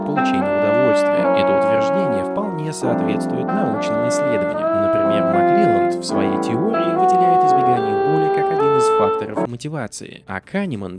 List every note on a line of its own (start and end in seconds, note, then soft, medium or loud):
0.00 1.18 G2 soft
0.00 1.18 G3 soft
0.00 1.19 A3 soft
0.00 1.16 A#3 soft
0.00 1.19 F4 medium
0.17 0.43 C4 medium
0.42 1.25 D4 loud
1.15 2.82 F#2 soft
1.15 2.82 F#3 soft
1.15 2.83 A#3 soft
1.15 2.84 C5 soft
1.20 2.61 C#4 medium
1.20 2.84 E4 soft
2.02 2.67 F#4 soft
2.42 3.00 A#4 soft
2.81 6.10 F2 soft
2.81 5.02 F3 soft
2.81 5.03 G3 soft
2.81 6.12 A3 soft
2.87 6.13 D4 medium
3.48 3.75 C4 medium
3.74 4.52 D4 medium
4.54 5.29 E4 medium
5.04 6.11 F3 soft
5.04 6.10 G3 soft
5.04 6.12 C4 soft
5.33 5.96 F4 medium
6.09 9.34 A2 medium
6.09 9.35 E3 soft
6.09 9.35 G3 medium
6.09 9.36 B3 soft
6.14 7.50 C#4 medium
6.73 6.98 E4 medium
6.96 7.75 F#4 medium
7.48 9.35 C#3 soft
7.48 9.36 A3 soft
7.48 9.37 C#4 soft
7.77 8.61 G4 medium
8.59 9.25 A4 medium
9.36 9.45 D2 medium
9.36 9.45 D3 medium
9.36 9.45 F#3 medium
9.36 9.45 E4 medium
9.36 9.45 C#5 medium